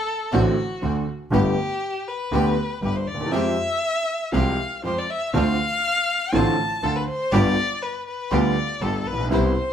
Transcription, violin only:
0, 0, Header, 1, 2, 480
1, 0, Start_track
1, 0, Tempo, 498753
1, 1270, Time_signature, 4, 2, 24, 8
1, 9361, End_track
2, 0, Start_track
2, 0, Title_t, "Violin"
2, 0, Program_c, 0, 40
2, 0, Note_on_c, 0, 69, 97
2, 332, Note_on_c, 0, 66, 82
2, 347, Note_off_c, 0, 69, 0
2, 1040, Note_off_c, 0, 66, 0
2, 1283, Note_on_c, 0, 67, 99
2, 2002, Note_on_c, 0, 71, 77
2, 2017, Note_off_c, 0, 67, 0
2, 2722, Note_off_c, 0, 71, 0
2, 2728, Note_on_c, 0, 71, 80
2, 2845, Note_on_c, 0, 72, 76
2, 2860, Note_off_c, 0, 71, 0
2, 2961, Note_on_c, 0, 74, 87
2, 2976, Note_off_c, 0, 72, 0
2, 3193, Note_on_c, 0, 76, 104
2, 3208, Note_off_c, 0, 74, 0
2, 4167, Note_off_c, 0, 76, 0
2, 4174, Note_on_c, 0, 77, 88
2, 4623, Note_off_c, 0, 77, 0
2, 4665, Note_on_c, 0, 72, 91
2, 4797, Note_on_c, 0, 74, 82
2, 4812, Note_off_c, 0, 72, 0
2, 4909, Note_on_c, 0, 76, 98
2, 4923, Note_off_c, 0, 74, 0
2, 5141, Note_off_c, 0, 76, 0
2, 5146, Note_on_c, 0, 77, 121
2, 6112, Note_on_c, 0, 81, 99
2, 6126, Note_off_c, 0, 77, 0
2, 6582, Note_on_c, 0, 69, 94
2, 6596, Note_off_c, 0, 81, 0
2, 6697, Note_on_c, 0, 71, 77
2, 6712, Note_off_c, 0, 69, 0
2, 6810, Note_off_c, 0, 71, 0
2, 6816, Note_on_c, 0, 72, 97
2, 7048, Note_on_c, 0, 74, 108
2, 7063, Note_off_c, 0, 72, 0
2, 7525, Note_on_c, 0, 71, 86
2, 7540, Note_off_c, 0, 74, 0
2, 7761, Note_off_c, 0, 71, 0
2, 7767, Note_on_c, 0, 71, 78
2, 8014, Note_on_c, 0, 74, 95
2, 8028, Note_off_c, 0, 71, 0
2, 8485, Note_on_c, 0, 69, 87
2, 8499, Note_off_c, 0, 74, 0
2, 8733, Note_on_c, 0, 71, 95
2, 8748, Note_off_c, 0, 69, 0
2, 8962, Note_off_c, 0, 71, 0
2, 8968, Note_on_c, 0, 72, 95
2, 9361, Note_off_c, 0, 72, 0
2, 9361, End_track
0, 0, End_of_file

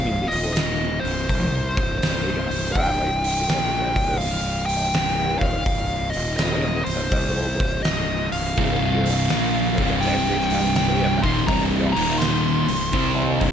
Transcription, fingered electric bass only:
0, 0, Header, 1, 2, 480
1, 0, Start_track
1, 0, Key_signature, -3, "minor"
1, 0, Tempo, 727273
1, 1816, Time_signature, 4, 2, 24, 8
1, 8915, End_track
2, 0, Start_track
2, 0, Title_t, "Fingered electric bass"
2, 0, Program_c, 0, 33
2, 0, Note_on_c, 0, 24, 92
2, 188, Note_off_c, 0, 24, 0
2, 209, Note_on_c, 0, 27, 86
2, 663, Note_off_c, 0, 27, 0
2, 684, Note_on_c, 0, 24, 70
2, 840, Note_off_c, 0, 24, 0
2, 855, Note_on_c, 0, 36, 92
2, 1149, Note_off_c, 0, 36, 0
2, 1174, Note_on_c, 0, 24, 93
2, 1325, Note_off_c, 0, 24, 0
2, 1342, Note_on_c, 0, 24, 73
2, 1633, Note_off_c, 0, 24, 0
2, 1652, Note_on_c, 0, 24, 83
2, 1804, Note_off_c, 0, 24, 0
2, 1818, Note_on_c, 0, 24, 90
2, 2271, Note_off_c, 0, 24, 0
2, 2299, Note_on_c, 0, 34, 98
2, 2592, Note_off_c, 0, 34, 0
2, 2616, Note_on_c, 0, 24, 79
2, 3549, Note_off_c, 0, 24, 0
2, 3575, Note_on_c, 0, 27, 97
2, 3728, Note_off_c, 0, 27, 0
2, 3739, Note_on_c, 0, 24, 80
2, 4033, Note_off_c, 0, 24, 0
2, 4065, Note_on_c, 0, 27, 88
2, 4514, Note_off_c, 0, 27, 0
2, 4532, Note_on_c, 0, 24, 78
2, 4686, Note_off_c, 0, 24, 0
2, 4700, Note_on_c, 0, 36, 80
2, 4993, Note_off_c, 0, 36, 0
2, 5017, Note_on_c, 0, 24, 83
2, 5169, Note_off_c, 0, 24, 0
2, 5179, Note_on_c, 0, 24, 71
2, 5473, Note_off_c, 0, 24, 0
2, 5496, Note_on_c, 0, 24, 72
2, 5648, Note_off_c, 0, 24, 0
2, 5661, Note_on_c, 0, 24, 81
2, 6114, Note_off_c, 0, 24, 0
2, 6140, Note_on_c, 0, 34, 84
2, 6433, Note_off_c, 0, 34, 0
2, 6457, Note_on_c, 0, 24, 93
2, 7389, Note_off_c, 0, 24, 0
2, 7419, Note_on_c, 0, 27, 94
2, 7570, Note_off_c, 0, 27, 0
2, 7582, Note_on_c, 0, 24, 75
2, 7874, Note_off_c, 0, 24, 0
2, 7901, Note_on_c, 0, 27, 84
2, 8351, Note_off_c, 0, 27, 0
2, 8378, Note_on_c, 0, 24, 67
2, 8529, Note_off_c, 0, 24, 0
2, 8536, Note_on_c, 0, 36, 93
2, 8830, Note_off_c, 0, 36, 0
2, 8856, Note_on_c, 0, 24, 89
2, 8915, Note_off_c, 0, 24, 0
2, 8915, End_track
0, 0, End_of_file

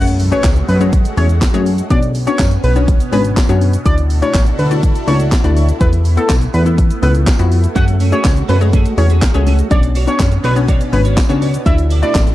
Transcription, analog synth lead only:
0, 0, Header, 1, 2, 480
1, 0, Start_track
1, 0, Key_signature, 3, "minor"
1, 0, Tempo, 487805
1, 1875, Time_signature, 4, 2, 24, 8
1, 12143, End_track
2, 0, Start_track
2, 0, Title_t, "Analog synth lead"
2, 0, Program_c, 0, 81
2, 315, Note_on_c, 0, 73, 90
2, 487, Note_off_c, 0, 73, 0
2, 674, Note_on_c, 0, 71, 81
2, 760, Note_off_c, 0, 71, 0
2, 1154, Note_on_c, 0, 73, 85
2, 1240, Note_off_c, 0, 73, 0
2, 1874, Note_on_c, 0, 74, 103
2, 1960, Note_off_c, 0, 74, 0
2, 2233, Note_on_c, 0, 73, 83
2, 2406, Note_off_c, 0, 73, 0
2, 2595, Note_on_c, 0, 71, 82
2, 2681, Note_off_c, 0, 71, 0
2, 3075, Note_on_c, 0, 71, 87
2, 3161, Note_off_c, 0, 71, 0
2, 3796, Note_on_c, 0, 74, 113
2, 3881, Note_off_c, 0, 74, 0
2, 4155, Note_on_c, 0, 73, 90
2, 4327, Note_off_c, 0, 73, 0
2, 4515, Note_on_c, 0, 71, 82
2, 4601, Note_off_c, 0, 71, 0
2, 4995, Note_on_c, 0, 73, 85
2, 5081, Note_off_c, 0, 73, 0
2, 5715, Note_on_c, 0, 71, 107
2, 5801, Note_off_c, 0, 71, 0
2, 6073, Note_on_c, 0, 69, 78
2, 6246, Note_off_c, 0, 69, 0
2, 6432, Note_on_c, 0, 71, 81
2, 6519, Note_off_c, 0, 71, 0
2, 6914, Note_on_c, 0, 71, 85
2, 7000, Note_off_c, 0, 71, 0
2, 7635, Note_on_c, 0, 78, 110
2, 7721, Note_off_c, 0, 78, 0
2, 7995, Note_on_c, 0, 73, 84
2, 8167, Note_off_c, 0, 73, 0
2, 8354, Note_on_c, 0, 71, 78
2, 8440, Note_off_c, 0, 71, 0
2, 8834, Note_on_c, 0, 73, 83
2, 8920, Note_off_c, 0, 73, 0
2, 9554, Note_on_c, 0, 74, 100
2, 9640, Note_off_c, 0, 74, 0
2, 9917, Note_on_c, 0, 73, 84
2, 10088, Note_off_c, 0, 73, 0
2, 10276, Note_on_c, 0, 71, 81
2, 10361, Note_off_c, 0, 71, 0
2, 10754, Note_on_c, 0, 71, 86
2, 10840, Note_off_c, 0, 71, 0
2, 11474, Note_on_c, 0, 76, 108
2, 11560, Note_off_c, 0, 76, 0
2, 11836, Note_on_c, 0, 74, 87
2, 12008, Note_off_c, 0, 74, 0
2, 12143, End_track
0, 0, End_of_file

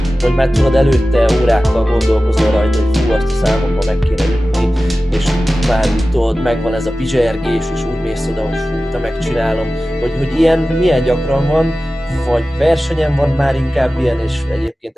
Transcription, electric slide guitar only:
0, 0, Header, 1, 2, 480
1, 0, Start_track
1, 0, Tempo, 722892
1, 378, Time_signature, 4, 2, 24, 8
1, 9746, End_track
2, 0, Start_track
2, 0, Title_t, "Electric slide guitar"
2, 0, Program_c, 0, 29
2, 149, Note_on_c, 0, 65, 94
2, 386, Note_off_c, 0, 65, 0
2, 389, Note_on_c, 0, 64, 105
2, 764, Note_on_c, 0, 67, 91
2, 772, Note_off_c, 0, 64, 0
2, 865, Note_off_c, 0, 67, 0
2, 866, Note_on_c, 0, 69, 111
2, 1241, Note_on_c, 0, 67, 93
2, 1250, Note_off_c, 0, 69, 0
2, 1340, Note_on_c, 0, 69, 107
2, 1343, Note_off_c, 0, 67, 0
2, 1562, Note_off_c, 0, 69, 0
2, 1576, Note_on_c, 0, 64, 95
2, 1626, Note_off_c, 0, 64, 0
2, 1628, Note_on_c, 0, 62, 80
2, 1682, Note_on_c, 0, 64, 95
2, 1683, Note_off_c, 0, 62, 0
2, 2030, Note_off_c, 0, 64, 0
2, 2058, Note_on_c, 0, 67, 103
2, 2294, Note_off_c, 0, 67, 0
2, 2297, Note_on_c, 0, 69, 104
2, 3950, Note_off_c, 0, 69, 0
2, 4227, Note_on_c, 0, 64, 75
2, 4916, Note_off_c, 0, 64, 0
2, 4945, Note_on_c, 0, 67, 82
2, 5653, Note_off_c, 0, 67, 0
2, 5661, Note_on_c, 0, 67, 78
2, 6113, Note_off_c, 0, 67, 0
2, 6147, Note_on_c, 0, 69, 96
2, 7076, Note_off_c, 0, 69, 0
2, 7107, Note_on_c, 0, 71, 80
2, 7796, Note_off_c, 0, 71, 0
2, 9746, End_track
0, 0, End_of_file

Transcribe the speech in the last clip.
hogy már tudod, előtte órákkal gondolkozol rajta, hogy fú, azt a számot ma meg kéne ütni, és már úgy tudod, megvan ez a bizsergés, és úgy mész oda, hogy fú, de megcsinálom, hogy, hogy ilyen milyen gyakran van, vagy versenyen van már inkább ilyen, és egyébként